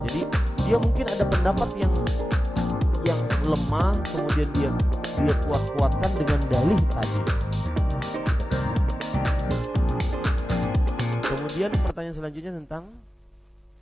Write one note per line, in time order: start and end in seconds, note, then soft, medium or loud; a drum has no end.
0.00 0.55 D#3 medium
0.00 1.55 D#3 medium
0.00 0.55 A#3 medium
0.00 0.55 C4 medium
0.00 0.56 G4 medium
0.00 0.56 D5 medium
0.00 1.53 D5 medium
0.00 1.53 A#5 medium
0.08 finger snap medium
0.08 open hi-hat loud
0.21 0.33 D4 medium
0.21 0.33 D#4 medium
0.21 0.34 A#4 medium
0.21 closed hi-hat soft
0.33 kick loud
0.33 clap loud
0.33 closed hi-hat medium
0.46 muted clean electric guitar stroke soft
0.46 closed hi-hat medium
0.57 0.73 C2 medium
0.57 1.17 D#3 medium
0.57 1.17 A#3 medium
0.57 1.18 C4 medium
0.57 1.18 C5 loud
0.57 1.18 D5 medium
0.57 open hi-hat loud
0.71 0.79 A#2 medium
0.83 0.92 C2 medium
0.83 muted clean electric guitar stroke soft
0.83 kick loud
0.83 closed hi-hat medium
0.95 muted clean electric guitar stroke loud
0.95 closed hi-hat medium
1.07 finger snap medium
1.07 muted clean electric guitar stroke medium
1.07 open hi-hat loud
1.21 1.52 C2 medium
1.21 1.56 D#3 medium
1.21 1.56 A#3 medium
1.21 1.56 C4 medium
1.21 1.56 G4 loud
1.21 1.56 D5 medium
1.21 muted clean electric guitar stroke soft
1.21 closed hi-hat soft
1.32 1.45 D4 medium
1.32 1.46 D#4 medium
1.32 1.46 C5 medium
1.32 kick loud
1.32 clap loud
1.32 closed hi-hat medium
1.46 closed hi-hat soft
1.57 1.66 A#1 medium
1.57 2.07 D4 medium
1.57 3.78 D4 medium
1.57 2.07 G#4 medium
1.57 3.78 C5 medium
1.57 2.07 C5 loud
1.57 3.78 G#5 medium
1.57 open hi-hat loud
1.71 closed hi-hat soft
1.82 1.91 A#1 loud
1.82 2.53 F3 loud
1.82 2.54 A#3 medium
1.82 2.54 C4 medium
1.82 2.54 D4 medium
1.82 2.54 G#4 loud
1.82 kick loud
1.82 closed hi-hat medium
1.95 2.04 A#1 medium
1.95 closed hi-hat soft
2.07 finger snap medium
2.07 kick medium
2.07 open hi-hat loud
2.19 2.31 D4 medium
2.19 2.32 G#4 medium
2.19 2.32 A#4 medium
2.19 closed hi-hat soft
2.32 kick loud
2.32 clap loud
2.32 closed hi-hat medium
2.44 muted clean electric guitar stroke soft
2.44 closed hi-hat soft
2.55 2.71 A#1 medium
2.55 3.77 F3 medium
2.55 3.77 A#3 medium
2.55 3.78 C4 medium
2.55 3.78 D4 medium
2.55 3.78 G#4 loud
2.55 clap soft
2.55 open hi-hat loud
2.70 2.78 G#2 medium
2.70 closed hi-hat soft
2.81 muted clean electric guitar stroke soft
2.81 kick loud
2.81 closed hi-hat medium
2.93 muted clean electric guitar stroke loud
2.93 closed hi-hat medium
3.05 3.24 A#2 medium
3.05 finger snap medium
3.05 muted clean electric guitar stroke medium
3.05 open hi-hat loud
3.19 muted clean electric guitar stroke soft
3.19 closed hi-hat soft
3.30 3.63 A#1 medium
3.30 3.44 D4 medium
3.30 3.44 G#4 medium
3.30 3.44 C5 medium
3.30 kick loud
3.30 clap loud
3.30 closed hi-hat medium
3.44 closed hi-hat soft
3.55 muted clean electric guitar stroke soft
3.55 open hi-hat loud
3.68 3.77 G#1 medium
3.68 muted clean electric guitar stroke soft
3.68 closed hi-hat soft
3.80 3.90 D#2 loud
3.80 4.52 F3 medium
3.80 4.52 A#3 medium
3.80 4.52 D4 medium
3.80 4.52 D#4 medium
3.80 3.99 F4 loud
3.80 5.52 F4 medium
3.80 3.99 G4 loud
3.80 4.52 G4 medium
3.80 4.00 D5 loud
3.80 5.52 G5 medium
3.80 9.47 D6 medium
3.80 kick loud
3.80 closed hi-hat medium
3.93 4.02 D#2 medium
3.93 closed hi-hat soft
4.05 finger snap medium
4.05 open hi-hat medium
4.17 4.30 F4 medium
4.17 4.30 G4 medium
4.17 4.30 D5 loud
4.17 closed hi-hat soft
4.30 kick loud
4.30 clap loud
4.30 closed hi-hat medium
4.42 muted clean electric guitar stroke soft
4.42 closed hi-hat medium
4.54 4.68 D#2 medium
4.54 5.14 F3 medium
4.54 5.14 A#3 medium
4.54 5.14 D4 medium
4.54 5.15 D#4 medium
4.54 5.15 C5 loud
4.54 open hi-hat loud
4.68 4.76 A#1 medium
4.79 muted clean electric guitar stroke soft
4.79 kick loud
4.79 closed hi-hat medium
4.92 muted clean electric guitar stroke loud
4.92 closed hi-hat soft
5.04 finger snap medium
5.04 muted clean electric guitar stroke medium
5.04 open hi-hat loud
5.17 5.48 D#2 loud
5.17 5.52 F3 medium
5.17 5.52 A#3 medium
5.17 5.53 D#4 medium
5.17 5.53 G4 loud
5.17 muted clean electric guitar stroke soft
5.17 closed hi-hat soft
5.29 5.42 F4 medium
5.29 5.42 G4 medium
5.29 5.43 D5 medium
5.29 kick loud
5.29 clap loud
5.29 closed hi-hat medium
5.42 closed hi-hat soft
5.53 5.63 G#1 medium
5.53 6.03 G4 medium
5.53 7.75 G4 medium
5.53 6.04 A#4 medium
5.53 7.75 C5 medium
5.53 6.04 C5 medium
5.53 6.04 D5 loud
5.53 7.75 A#5 medium
5.53 open hi-hat loud
5.67 closed hi-hat soft
5.78 5.88 G#1 loud
5.78 6.50 D#3 medium
5.78 6.50 A#3 medium
5.78 6.50 C4 medium
5.78 6.50 D4 medium
5.78 6.51 G4 loud
5.78 kick loud
5.78 closed hi-hat medium
5.92 6.00 G#1 medium
5.92 closed hi-hat soft
6.03 finger snap medium
6.03 kick medium
6.03 open hi-hat medium
6.16 6.28 G4 medium
6.16 6.28 A#4 medium
6.16 6.29 C5 medium
6.16 6.29 D5 medium
6.16 closed hi-hat soft
6.28 kick loud
6.28 clap loud
6.28 closed hi-hat medium
6.41 muted clean electric guitar stroke soft
6.41 closed hi-hat medium
6.53 6.68 G#1 medium
6.53 7.74 D#3 medium
6.53 7.74 A#3 medium
6.53 7.74 C4 medium
6.53 7.75 G4 loud
6.53 open hi-hat medium
6.66 6.75 D#2 medium
6.77 muted clean electric guitar stroke soft
6.77 kick loud
6.77 closed hi-hat medium
6.90 muted clean electric guitar stroke loud
6.90 closed hi-hat medium
7.02 7.21 G#2 medium
7.02 finger snap medium
7.02 muted clean electric guitar stroke medium
7.02 open hi-hat loud
7.15 muted clean electric guitar stroke soft
7.15 closed hi-hat soft
7.27 7.59 G#1 medium
7.27 7.40 G4 medium
7.27 7.41 A#4 medium
7.27 7.41 C5 medium
7.27 7.41 D5 medium
7.27 kick loud
7.27 clap loud
7.27 closed hi-hat medium
7.41 closed hi-hat medium
7.52 muted clean electric guitar stroke soft
7.52 open hi-hat loud
7.65 7.73 D#2 medium
7.65 muted clean electric guitar stroke soft
7.65 closed hi-hat soft
7.76 7.86 C2 loud
7.76 8.48 D#3 medium
7.76 9.49 D#3 medium
7.76 8.49 A#3 medium
7.76 8.49 C4 medium
7.76 7.96 D#4 loud
7.76 8.49 G4 medium
7.76 7.96 A#4 loud
7.76 8.49 D5 medium
7.76 7.96 D5 loud
7.76 9.49 A#5 medium
7.76 kick loud
7.76 closed hi-hat medium
7.90 7.98 C2 medium
7.90 closed hi-hat soft
8.02 finger snap medium
8.02 open hi-hat medium
8.14 8.26 D#4 medium
8.14 8.27 A#4 medium
8.14 8.27 C5 medium
8.14 closed hi-hat soft
8.27 kick loud
8.27 clap loud
8.27 closed hi-hat medium
8.39 muted clean electric guitar stroke soft
8.39 closed hi-hat medium
8.50 8.66 C2 medium
8.50 9.11 D#3 medium
8.50 9.11 A#3 medium
8.50 9.11 C4 medium
8.50 9.11 C5 loud
8.50 9.11 D5 medium
8.50 open hi-hat loud
8.64 8.73 A#2 medium
8.75 8.85 C2 medium
8.75 muted clean electric guitar stroke soft
8.75 kick loud
8.75 closed hi-hat medium
8.89 muted clean electric guitar stroke loud
8.89 closed hi-hat medium
9.00 finger snap medium
9.00 muted clean electric guitar stroke medium
9.00 open hi-hat loud
9.13 9.45 C2 medium
9.13 9.49 D#3 medium
9.13 9.49 A#3 medium
9.13 9.49 C4 medium
9.13 9.49 D4 medium
9.13 9.49 G4 loud
9.13 muted clean electric guitar stroke soft
9.13 closed hi-hat soft
9.25 9.39 D#4 medium
9.25 9.39 A#4 medium
9.25 9.39 D5 medium
9.25 kick loud
9.25 clap loud
9.25 closed hi-hat medium
9.39 closed hi-hat medium
9.50 9.60 A#1 medium
9.50 10.00 D4 medium
9.50 11.72 D4 medium
9.50 10.00 G#4 medium
9.50 11.72 C5 medium
9.50 10.01 C5 loud
9.50 11.72 G#5 medium
9.50 open hi-hat medium
9.64 closed hi-hat soft
9.74 9.85 A#1 loud
9.74 10.46 F3 loud
9.74 10.47 A#3 medium
9.74 10.47 C4 medium
9.74 10.47 D4 medium
9.74 10.47 G#4 loud
9.74 kick loud
9.74 closed hi-hat medium
9.88 9.97 A#1 medium
9.88 closed hi-hat medium
10.00 finger snap medium
10.00 kick medium
10.00 open hi-hat loud
10.13 10.25 D4 medium
10.13 10.25 G#4 medium
10.13 10.25 C5 loud
10.13 closed hi-hat soft
10.25 kick loud
10.25 clap loud
10.25 closed hi-hat medium
10.38 muted clean electric guitar stroke soft
10.38 closed hi-hat medium
10.49 10.64 A#1 medium
10.49 11.71 F3 medium
10.49 11.71 A#3 medium
10.49 11.71 C4 medium
10.49 11.71 D4 medium
10.49 11.71 G#4 loud
10.49 clap soft
10.49 open hi-hat loud
10.63 10.71 G#2 medium
10.63 closed hi-hat soft
10.74 muted clean electric guitar stroke soft
10.74 kick loud
10.74 closed hi-hat medium
10.87 muted clean electric guitar stroke loud
10.87 closed hi-hat medium
10.99 11.17 A#2 medium
10.99 finger snap medium
10.99 muted clean electric guitar stroke medium
10.99 open hi-hat loud
11.12 muted clean electric guitar stroke soft
11.12 closed hi-hat soft
11.24 11.37 D4 medium
11.24 11.37 G#4 medium
11.24 11.38 C5 medium
11.24 clap loud
11.24 closed hi-hat medium
11.37 closed hi-hat medium
11.48 muted clean electric guitar stroke soft
11.48 open hi-hat loud
11.62 muted clean electric guitar stroke soft
11.62 closed hi-hat soft
11.73 11.83 D#2 loud
11.73 11.91 F3 medium
11.73 11.91 A#3 medium
11.73 11.91 D4 medium
11.73 11.91 D#4 medium
11.73 11.91 F4 loud
11.73 11.91 F4 medium
11.73 11.91 G4 loud
11.73 11.91 G4 medium
11.73 11.91 D5 medium
11.73 11.91 D5 loud
11.73 11.91 G5 medium
11.73 kick loud
11.73 closed hi-hat medium
11.73 tambourine soft
11.87 11.91 D#2 medium
11.87 closed hi-hat soft